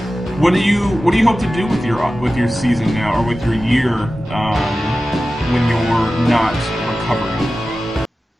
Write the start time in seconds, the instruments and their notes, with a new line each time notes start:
Already playing: picked electric bass B1, distorted electric guitar B2, twelve-string acoustic guitar B2 F#3 B3 D4 F#4
0.00 distorted electric guitar F#3
0.24 picked electric bass B1, distorted electric guitar B2 F#3, twelve-string acoustic guitar B3 D4 F#4, kick, open hi-hat
0.51 distorted electric guitar B2, twelve-string acoustic guitar F#3 B3 D4 F#4, open hi-hat
0.55 distorted electric guitar G#3, snare
0.81 picked electric bass B1, distorted electric guitar B2 G#3, twelve-string acoustic guitar B3 D4 F#4, kick, open hi-hat
1.09 picked electric bass B1, twelve-string acoustic guitar B2 F#3 B3 D4 F#4, distorted electric guitar B2 F#3, kick, open hi-hat
1.40 distorted electric guitar B2 F#3, picked electric bass B2, twelve-string acoustic guitar B3 D4 F#4, kick, open hi-hat
1.68 distorted electric guitar B2 G#3, twelve-string acoustic guitar F#3 B3 D4 F#4, snare, open hi-hat
1.98 distorted electric guitar B2 G#3, twelve-string acoustic guitar B3 D4 F#4, open hi-hat
2.24 picked electric bass F#1, distorted electric guitar F#2 C#3, kick, open hi-hat
2.28 distorted electric guitar F#2 C#3, twelve-string acoustic guitar F#2 C#3 F#3 A3 C#4 F#4
2.53 picked electric bass F#1, distorted electric guitar F#2 C#3, twelve-string acoustic guitar C#4 F#4, open hi-hat
2.58 twelve-string acoustic guitar F#3 A3
2.83 distorted electric guitar F#2 D#3, twelve-string acoustic guitar F#3 A3 C#4 F#4, snare, open hi-hat
3.11 picked electric bass F#1, distorted electric guitar F#2 D#3, twelve-string acoustic guitar F#3 A3 C#4 F#4, kick, open hi-hat
3.38 twelve-string acoustic guitar F#2 C#3 F#3 A3 C#4 F#4, distorted electric guitar F#2 C#3
3.42 picked electric bass F#1, kick, open hi-hat
3.68 picked electric bass F#1, distorted electric guitar F#2 C#3, twelve-string acoustic guitar F#3 A3 C#4 F#4, kick, open hi-hat
3.94 distorted electric guitar F#2, twelve-string acoustic guitar F#3 A3 C#4 F#4
3.98 distorted electric guitar D#3
4.25 distorted electric guitar F#2 D#3, twelve-string acoustic guitar F#3 A3 C#4 F#4
4.54 picked electric bass D2, twelve-string acoustic guitar D3 F#3 A3 D4 F#4, distorted electric guitar D3 A3 D4 F#4, tonewheel organ D4 F#4 A4 D5, reed electric piano F#4 A4 D5, lead electric guitar A4, kick, crash
4.82 twelve-string acoustic guitar A3 D4 F#4, reed electric piano F#4 A4 D5
5.11 twelve-string acoustic guitar F#3 A3 D4 F#4, reed electric piano F#4 A4 D5, snare, open hi-hat
5.38 distorted electric guitar E2 B2 E3 B3, picked electric bass E2, tonewheel organ B3 E4 G#4 B4, twelve-string acoustic guitar B3 E4 G#4, lead electric guitar B4, kick
5.42 distorted electric guitar G#3 E4, reed electric piano E4 G#4 B4
5.66 twelve-string acoustic guitar E3 B3 E4 G#4, open hi-hat
5.81 lead electric guitar F#5
5.96 twelve-string acoustic guitar B3 E4 G#4, reed electric piano E4 G#4 B4, lead electric guitar E5
6.25 distorted electric guitar E2 B2 E3 G#3 B3 E4, twelve-string acoustic guitar E3 B3 E4 G#4, reed electric piano E4 G#4 B4, lead electric guitar F#5, snare, open hi-hat
6.53 picked electric bass A1, distorted electric guitar A2 E3 A3 C#4 E4, tonewheel organ A3 C#4 E4 A4, twelve-string acoustic guitar A3 C#4 E4 A4, reed electric piano E4 A4 C#5, lead electric guitar E5, kick, crash
6.79 twelve-string acoustic guitar A2 E3 A3 C#4 E4 A4
7.10 twelve-string acoustic guitar A3 C#4 E4 A4, reed electric piano E4 A4 C#5
7.37 distorted electric guitar A2 E3 A3 C#4 E4, twelve-string acoustic guitar A3 C#4 E4 A4, reed electric piano E4 A4 C#5, lead electric guitar C#5, snare, open hi-hat
7.66 twelve-string acoustic guitar A3 C#4 E4 A4, reed electric piano E4 A4 C#5, lead electric guitar C#5
7.94 picked electric bass E2, twelve-string acoustic guitar A2 E3 A3 C#4 E4 A4, reed electric piano E4 A4 C#5, kick, open hi-hat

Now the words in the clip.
What do you What do you hope to do with your with your season now, or with your year um, when you're not recovering?